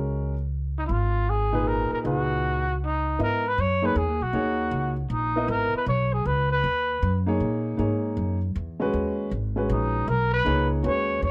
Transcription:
Already playing: C#2 G#3 C#4 F#4 A#4
0.78 D#4
0.86 G#1 E4
0.92 F4
1.30 G#4
1.52 A#2 D#4 G#4 B4
1.68 A#4
1.92 A#4, muted upright bass stroke
2.04 C#2 A#2 D#4 F#4 G#4 B4
2.85 D#4
3.19 G#2 B3 E4 A#4 D#5
3.48 B4
3.58 F#2 C#5
3.82 A#3 D#4 G#4 B4 C#5
3.96 E2 G#4
4.08 D#2
4.21 B1 F#4
4.33 D#2 A#3 D#4 G#4 C#5
4.71 C#2
5.10 A#1 D#4
5.36 B3 E4 A#4 D#5
5.48 G#1 A#4
5.73 B4, muted upright bass stroke
5.86 B1 C#5
6.13 G#4
6.25 C#2 B4
6.51 B4
6.64 D#2
7.02 F#2
7.26 A#3 D#4 G#4 C#5
7.40 A#2
7.77 G#2 A#3 D#4 G#4 C#5
8.17 F#2
8.55 E2
8.80 G#3 C#4 F#4 B4
8.93 D#2
9.31 G#1
9.56 G#3 C#4 F#4 B4
9.69 A#1 D#4
10.08 B1 A#4
10.33 B4
10.45 C#2 A#3 D#4 G#4 C#5
10.83 D#2 G#3 C#4 F#4 B4 C#5
11.22 E2 C#5

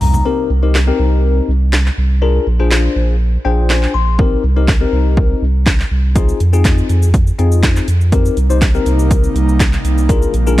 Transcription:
Already playing: C3 G3 A#3 D#4
0.01 C2 A#5, mid tom, open hi-hat, shaker
0.14 floor tom, shaker
0.25 C4 D#4 G4 A#4
0.50 C2
0.63 C4 D#4 G4 A#4
0.75 snare, clap
0.87 C4 D#4 G4 A#4
0.99 C2
1.48 C2
1.73 snare, clap
1.86 clap
1.98 C2
2.22 D4 F4 G#4 A#4
2.47 A#1
2.59 D4 F4 G#4 C5
2.71 snare, clap
2.96 A#1
3.45 A#1 D4 F4 G#4 C5 G5
3.70 G#5, snare, clap
3.83 clap
3.94 A#1 C6
4.19 C4 D#4 G4 A#4, kick
4.43 C2
4.56 C4 D#4 G4 A#4
4.68 kick, snare, clap
4.81 C4 D#4 G4 A#4
4.92 C2
5.17 kick
5.42 C2
5.66 kick, snare, clap
5.80 clap
5.91 C2
6.15 C4 D#4 F4 G#4, kick, closed hi-hat, shaker
6.29 shaker
6.40 F2, closed hi-hat, shaker
6.53 C4 D#4 F4 G#4, shaker
6.65 kick, snare, clap, closed hi-hat, shaker
6.78 shaker
6.89 F2, closed hi-hat, shaker
7.02 shaker
7.14 kick, closed hi-hat, shaker
7.27 shaker
7.38 F2 C4 D#4 F4 G#4, closed hi-hat, shaker
7.52 shaker
7.63 kick, snare, clap, closed hi-hat, shaker
7.76 clap, shaker
7.88 F2, closed hi-hat, shaker
8.01 shaker
8.12 C3 G3 A#3 C4 D#4 G4 A#4, kick, closed hi-hat, shaker
8.26 shaker
8.37 C2, closed hi-hat, shaker
8.50 C4 D#4 G4 C5, shaker
8.62 kick, snare, clap, closed hi-hat, shaker
8.74 C4 D#4 G4 A#4, shaker
8.86 C2, closed hi-hat, shaker
8.99 shaker
9.11 kick, closed hi-hat, shaker
9.24 shaker
9.35 C2, closed hi-hat, shaker
9.49 shaker
9.60 kick, snare, clap, closed hi-hat, shaker
9.73 clap, shaker
9.84 C2, closed hi-hat, shaker
9.98 shaker
10.09 D3 G#3 A#3 D4 F4 G#4 A#4, kick, closed hi-hat, shaker
10.22 shaker
10.34 A#1, closed hi-hat, shaker
10.47 D4 F4 G#4 A#4, shaker

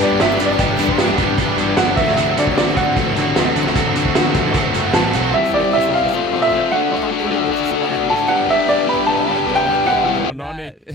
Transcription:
0.01 G2 B3 D4 G4 D5
0.20 G1 B3 D4 G4 E5, snare, closed hi-hat
0.40 G2 B3 D4 G4, closed hi-hat
0.46 G1 D5
0.59 G1 B3 D4 G4 G5, kick, closed hi-hat
0.78 G2 B3 D4 G4, closed hi-hat
0.89 G1, kick
0.98 G2 B3 D4 G4, snare, closed hi-hat
1.18 G1 B3 D4 G4, kick, closed hi-hat
1.28 G2
1.38 G1 B3 D4 G4, kick, closed hi-hat
1.57 G2 B3 D4 G4, closed hi-hat
1.77 G1 B3 D4 G4 F#5, snare, closed hi-hat
1.96 D2 F#3 A3 C4 F#4 E5, kick, closed hi-hat
2.08 D2, snare
2.16 D2 F#3 A3 C4 F#4, closed hi-hat
2.35 D3 F#3 A3 C4 F#4 D5, closed hi-hat
2.47 D2, kick
2.56 D3 F#3 A3 C4 F#4 D5, snare, closed hi-hat
2.76 D2 F#3 A3 C4 F#4 F#5, kick, closed hi-hat
2.87 D3
2.96 D2 F#3 A3 C4 F#4, kick, closed hi-hat
3.15 D3 F#3 A3 C4 F#4, closed hi-hat
3.34 D2 F#3 A3 C4 F#4, snare, closed hi-hat
3.55 D3 F#3 A3 C4 F#4, closed hi-hat
3.66 D2, snare
3.75 D2 F#3 A3 C4 F#4, kick, closed hi-hat
3.95 D3 F#3 A3 C4 F#4, closed hi-hat
4.05 D2, kick
4.14 D3 F#3 A3 C4 F#4, snare, closed hi-hat
4.34 D2 F#3 A3 C4 F#4, kick, closed hi-hat
4.45 D3
4.53 D2 F#3 A3 C4 F#4, kick, closed hi-hat
4.74 F#1 F#3 A3 C4 F#4, closed hi-hat
4.93 A1 F#3 A3 C4 F#4 A5, snare, closed hi-hat
5.13 B1 F#3 A3 C4 F#4 F#5, closed hi-hat
5.33 G3 C4 E4 G4 C5 E5 C6
5.54 G3 C4 E4 G4 D5
5.73 G3 C4 E4 G4 E5
5.92 G3 C4 E4 G4 F5
6.13 A3 C4 F4 A4 C5 F5
6.33 A3 C4 F4
6.42 E5
6.52 A3 C4 F4
6.72 A3 D4 F#4 D5 F#5 D6
6.91 A3 D4 F#4
7.11 A3 D4 F#4
7.31 A3 D4 F#4
7.51 A3 D4 F#4
7.71 A3 D4 F#4
7.90 A3 D4 F#4
8.09 A3 D4 F#4 A5
8.28 B3 D4 G4 B4 F#5 G5
8.48 B3 D4 G4 E5
8.68 B3 D4 G4 D5
8.87 B3 D4 G4 B5
9.06 B3 D4 G4 A5
9.27 B3 D4 G4
9.47 B3 D4 G4
9.55 G5
9.67 B3 D4 G4
9.86 B3 D4 G4 F#5
10.04 G3 B3 E4 G4 E5 F#5 B5
10.24 G3 B3 E4 G4

